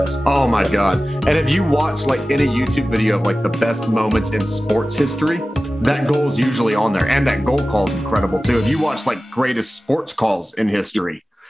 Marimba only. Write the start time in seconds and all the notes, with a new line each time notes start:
0.06 F4
0.36 D#4
0.65 F4
0.94 F#4
1.23 D#4
1.52 F4
1.80 D#4
2.09 F4
2.38 F#4
2.67 C#4
2.96 D#4
3.25 F4
3.54 C#4
3.83 D#4
4.12 C#4
4.41 D#4
4.70 F4
4.99 C#4
5.28 D#4
5.56 C#4
5.85 D#4
6.14 F4
6.42 C#4
6.71 D#4
7.00 C#4
7.29 D#4
7.58 F4
7.87 C#4
8.17 D#4
8.45 G#3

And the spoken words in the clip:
best. Oh my god! And if you watch like any YouTube video of like the best moments in sports history, that yeah. goal is usually on there, and that goal call is incredible too. If you watch like greatest sports calls in history,